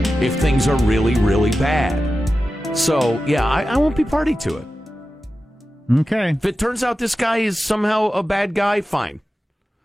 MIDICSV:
0, 0, Header, 1, 5, 480
1, 0, Start_track
1, 0, Tempo, 740741
1, 1468, Time_signature, 4, 2, 24, 8
1, 5720, End_track
2, 0, Start_track
2, 0, Title_t, "Clean electric guitar"
2, 0, Program_c, 0, 27
2, 25, Note_on_c, 0, 60, 74
2, 267, Note_off_c, 0, 60, 0
2, 269, Note_on_c, 0, 67, 64
2, 748, Note_off_c, 0, 67, 0
2, 751, Note_on_c, 0, 65, 76
2, 987, Note_on_c, 0, 60, 75
2, 990, Note_off_c, 0, 65, 0
2, 1225, Note_off_c, 0, 60, 0
2, 1228, Note_on_c, 0, 62, 69
2, 1468, Note_off_c, 0, 62, 0
2, 1712, Note_on_c, 0, 64, 66
2, 1950, Note_off_c, 0, 64, 0
2, 1950, Note_on_c, 0, 62, 71
2, 2189, Note_off_c, 0, 62, 0
2, 2190, Note_on_c, 0, 67, 66
2, 2665, Note_off_c, 0, 67, 0
2, 2667, Note_on_c, 0, 64, 70
2, 2908, Note_off_c, 0, 64, 0
2, 2908, Note_on_c, 0, 60, 74
2, 3148, Note_off_c, 0, 60, 0
2, 3150, Note_on_c, 0, 62, 63
2, 3389, Note_off_c, 0, 62, 0
2, 3633, Note_on_c, 0, 62, 61
2, 3866, Note_off_c, 0, 62, 0
2, 3869, Note_on_c, 0, 60, 64
2, 4109, Note_off_c, 0, 60, 0
2, 4109, Note_on_c, 0, 65, 62
2, 4588, Note_off_c, 0, 65, 0
2, 4591, Note_on_c, 0, 64, 66
2, 4829, Note_off_c, 0, 64, 0
2, 4831, Note_on_c, 0, 60, 67
2, 5067, Note_off_c, 0, 60, 0
2, 5069, Note_on_c, 0, 62, 62
2, 5309, Note_off_c, 0, 62, 0
2, 5720, End_track
3, 0, Start_track
3, 0, Title_t, "String machine"
3, 0, Program_c, 1, 50
3, 0, Note_on_c, 1, 50, 74
3, 0, Note_on_c, 1, 53, 75
3, 0, Note_on_c, 1, 57, 64
3, 0, Note_on_c, 1, 60, 65
3, 1445, Note_off_c, 1, 60, 0
3, 1447, Note_off_c, 1, 53, 0
3, 1448, Note_off_c, 1, 57, 0
3, 1449, Note_off_c, 1, 50, 0
3, 1462, Note_on_c, 1, 55, 64
3, 1463, Note_on_c, 1, 50, 64
3, 1465, Note_on_c, 1, 71, 68
3, 1466, Note_on_c, 1, 36, 67
3, 1466, Note_on_c, 1, 76, 78
3, 3366, Note_off_c, 1, 55, 0
3, 3367, Note_off_c, 1, 50, 0
3, 3368, Note_off_c, 1, 36, 0
3, 3368, Note_off_c, 1, 71, 0
3, 3386, Note_on_c, 1, 57, 63
3, 3389, Note_on_c, 1, 48, 69
3, 3390, Note_on_c, 1, 53, 61
3, 5281, Note_off_c, 1, 76, 0
3, 5288, Note_off_c, 1, 57, 0
3, 5290, Note_off_c, 1, 48, 0
3, 5290, Note_off_c, 1, 53, 0
3, 5720, End_track
4, 0, Start_track
4, 0, Title_t, "Analog synth bass"
4, 0, Program_c, 2, 38
4, 0, Note_on_c, 2, 36, 102
4, 123, Note_off_c, 2, 36, 0
4, 268, Note_on_c, 2, 33, 90
4, 496, Note_off_c, 2, 33, 0
4, 508, Note_on_c, 2, 36, 91
4, 1202, Note_off_c, 2, 36, 0
4, 1232, Note_on_c, 2, 35, 94
4, 1458, Note_off_c, 2, 35, 0
4, 5720, End_track
5, 0, Start_track
5, 0, Title_t, "Drums"
5, 31, Note_on_c, 9, 38, 82
5, 31, Note_on_c, 9, 42, 60
5, 96, Note_off_c, 9, 38, 0
5, 96, Note_off_c, 9, 42, 0
5, 267, Note_on_c, 9, 42, 51
5, 269, Note_on_c, 9, 36, 80
5, 332, Note_off_c, 9, 42, 0
5, 334, Note_off_c, 9, 36, 0
5, 509, Note_on_c, 9, 36, 81
5, 511, Note_on_c, 9, 42, 68
5, 574, Note_off_c, 9, 36, 0
5, 576, Note_off_c, 9, 42, 0
5, 747, Note_on_c, 9, 42, 46
5, 750, Note_on_c, 9, 36, 76
5, 812, Note_off_c, 9, 42, 0
5, 815, Note_off_c, 9, 36, 0
5, 988, Note_on_c, 9, 38, 96
5, 988, Note_on_c, 9, 42, 71
5, 1052, Note_off_c, 9, 38, 0
5, 1053, Note_off_c, 9, 42, 0
5, 1231, Note_on_c, 9, 42, 38
5, 1295, Note_off_c, 9, 42, 0
5, 1470, Note_on_c, 9, 36, 102
5, 1471, Note_on_c, 9, 42, 57
5, 1535, Note_off_c, 9, 36, 0
5, 1536, Note_off_c, 9, 42, 0
5, 1716, Note_on_c, 9, 42, 49
5, 1780, Note_off_c, 9, 42, 0
5, 1952, Note_on_c, 9, 38, 84
5, 1952, Note_on_c, 9, 42, 58
5, 2017, Note_off_c, 9, 38, 0
5, 2017, Note_off_c, 9, 42, 0
5, 2190, Note_on_c, 9, 36, 76
5, 2190, Note_on_c, 9, 42, 48
5, 2255, Note_off_c, 9, 36, 0
5, 2255, Note_off_c, 9, 42, 0
5, 2430, Note_on_c, 9, 36, 84
5, 2431, Note_on_c, 9, 42, 64
5, 2495, Note_off_c, 9, 36, 0
5, 2496, Note_off_c, 9, 42, 0
5, 2668, Note_on_c, 9, 42, 45
5, 2671, Note_on_c, 9, 36, 75
5, 2733, Note_off_c, 9, 42, 0
5, 2736, Note_off_c, 9, 36, 0
5, 2912, Note_on_c, 9, 38, 94
5, 2912, Note_on_c, 9, 42, 68
5, 2977, Note_off_c, 9, 38, 0
5, 2977, Note_off_c, 9, 42, 0
5, 3151, Note_on_c, 9, 42, 39
5, 3216, Note_off_c, 9, 42, 0
5, 3390, Note_on_c, 9, 36, 100
5, 3392, Note_on_c, 9, 42, 55
5, 3455, Note_off_c, 9, 36, 0
5, 3457, Note_off_c, 9, 42, 0
5, 3632, Note_on_c, 9, 42, 49
5, 3697, Note_off_c, 9, 42, 0
5, 3870, Note_on_c, 9, 38, 80
5, 3870, Note_on_c, 9, 42, 55
5, 3935, Note_off_c, 9, 38, 0
5, 3935, Note_off_c, 9, 42, 0
5, 4109, Note_on_c, 9, 36, 71
5, 4109, Note_on_c, 9, 42, 48
5, 4174, Note_off_c, 9, 36, 0
5, 4174, Note_off_c, 9, 42, 0
5, 4349, Note_on_c, 9, 36, 74
5, 4350, Note_on_c, 9, 42, 60
5, 4414, Note_off_c, 9, 36, 0
5, 4414, Note_off_c, 9, 42, 0
5, 4585, Note_on_c, 9, 42, 43
5, 4589, Note_on_c, 9, 36, 74
5, 4650, Note_off_c, 9, 42, 0
5, 4654, Note_off_c, 9, 36, 0
5, 4827, Note_on_c, 9, 38, 46
5, 4827, Note_on_c, 9, 42, 68
5, 4891, Note_off_c, 9, 42, 0
5, 4892, Note_off_c, 9, 38, 0
5, 5069, Note_on_c, 9, 38, 70
5, 5069, Note_on_c, 9, 42, 36
5, 5133, Note_off_c, 9, 42, 0
5, 5134, Note_off_c, 9, 38, 0
5, 5187, Note_on_c, 9, 38, 72
5, 5251, Note_off_c, 9, 38, 0
5, 5720, End_track
0, 0, End_of_file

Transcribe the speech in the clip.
if things are really really bad. So, yeah, I, I won't be party to it. Okay. If it turns out this guy is somehow a bad guy, fine.